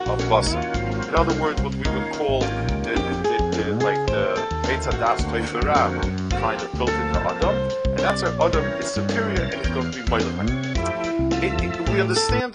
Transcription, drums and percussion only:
0.06 snare soft
0.06 ride medium
0.19 snare medium
0.19 hi-hat pedal medium
0.19 ride medium
0.46 kick medium
0.46 hi-hat pedal medium
0.46 ride medium
0.62 ride medium
0.74 kick medium
0.74 hi-hat pedal medium
0.74 ride medium
0.90 snare soft
1.02 hi-hat pedal medium
1.02 ride medium
1.17 kick medium
1.17 snare soft
1.17 ride medium
1.29 snare loud
1.29 hi-hat pedal medium
1.29 ride medium
1.45 snare soft
1.57 kick medium
1.57 hi-hat pedal medium
1.57 ride medium
1.72 ride medium
1.85 kick loud
1.85 hi-hat pedal medium
1.85 ride medium
2.13 hi-hat pedal medium
2.13 ride medium
2.41 snare loud
2.41 hi-hat pedal medium
2.41 ride medium
2.68 kick medium
2.68 hi-hat pedal medium
2.68 ride medium
2.84 ride medium
2.96 kick medium
2.96 hi-hat pedal medium
2.96 ride medium
3.12 snare soft
3.24 snare soft
3.24 hi-hat pedal medium
3.24 ride medium
3.39 kick medium
3.39 snare soft
3.52 snare loud
3.52 hi-hat pedal medium
3.52 ride medium
3.80 snare soft
3.80 hi-hat pedal medium
3.80 ride medium
3.95 ride medium
4.08 kick loud
4.08 hi-hat pedal medium
4.08 ride medium
4.36 hi-hat pedal medium
4.36 ride medium
4.50 ride medium
4.63 snare loud
4.63 hi-hat pedal medium
4.63 ride medium
4.91 kick medium
4.91 hi-hat pedal medium
4.91 ride medium
5.06 ride medium
5.19 kick medium
5.19 hi-hat pedal medium
5.19 ride medium
5.46 hi-hat pedal medium
5.46 ride medium
5.62 kick medium
5.62 ride medium
5.75 snare medium
5.75 hi-hat pedal medium
5.75 ride medium
6.03 kick medium
6.03 hi-hat pedal medium
6.03 ride medium
6.18 ride medium
6.31 kick loud
6.31 hi-hat pedal medium
6.31 ride medium
6.59 hi-hat pedal medium
6.59 ride medium
6.74 snare soft
6.87 snare medium
6.87 hi-hat pedal medium
6.87 ride medium
7.14 kick medium
7.14 hi-hat pedal medium
7.14 ride medium
7.29 ride medium
7.42 kick medium
7.42 hi-hat pedal medium
7.42 ride medium
7.70 hi-hat pedal medium
7.70 ride medium
7.85 kick medium
7.98 snare loud
7.98 hi-hat pedal medium
7.98 ride medium
8.26 snare soft
8.26 hi-hat pedal medium
8.26 ride medium
8.41 snare soft
8.41 ride medium
8.53 kick loud
8.53 hi-hat pedal medium
8.53 ride medium
8.81 hi-hat pedal medium
8.81 ride medium
8.96 snare soft
8.96 ride medium
9.09 snare loud
9.09 hi-hat pedal medium
9.09 ride medium
9.36 kick medium
9.36 hi-hat pedal medium
9.36 ride medium
9.52 ride medium
9.64 kick medium
9.64 hi-hat pedal medium
9.64 ride medium
9.80 snare soft
9.92 snare soft
9.92 hi-hat pedal medium
9.92 ride medium
10.07 kick medium
10.07 ride medium
10.20 snare loud
10.20 hi-hat pedal medium
10.20 ride medium
10.48 kick medium
10.48 hi-hat pedal medium
10.48 ride medium
10.63 snare soft
10.63 ride medium
10.75 kick loud
10.75 hi-hat pedal medium
10.75 ride medium
11.04 hi-hat pedal medium
11.04 ride medium
11.31 snare loud
11.31 hi-hat pedal medium
11.31 ride medium
11.59 kick medium
11.59 hi-hat pedal medium
11.59 ride medium
11.74 ride medium
11.86 kick medium
11.86 hi-hat pedal medium
11.86 ride medium
12.14 snare soft
12.14 hi-hat pedal medium
12.14 ride medium
12.29 kick medium
12.29 snare soft

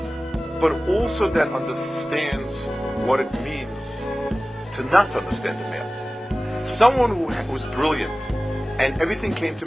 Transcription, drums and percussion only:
0.01 snare soft
0.01 ride soft
0.34 kick loud
0.34 ride medium
0.67 ride soft
1.00 kick medium
1.00 ride medium
1.33 snare loud
1.33 ride medium
1.67 ride medium
2.00 ride medium
2.32 kick loud
2.32 ride medium
2.66 ride medium
2.99 ride medium
3.32 snare loud
3.32 ride medium
3.65 ride medium
3.99 snare soft
3.99 ride medium
4.31 kick loud
4.31 ride medium
4.64 ride medium
4.98 ride medium
5.30 snare loud
5.30 ride medium
5.64 ride medium
5.97 ride medium
6.31 kick loud
6.31 ride medium
6.64 ride medium
6.97 kick medium
6.97 ride medium
7.30 snare loud
7.30 ride medium
7.63 ride medium
7.97 snare soft
7.97 ride medium
8.29 kick loud
8.29 ride medium
8.63 ride medium
8.96 kick medium
8.96 ride medium
9.29 snare loud
9.29 ride medium

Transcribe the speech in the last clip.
but also that understands what it means to not understand the math. Someone who was brilliant and everything came to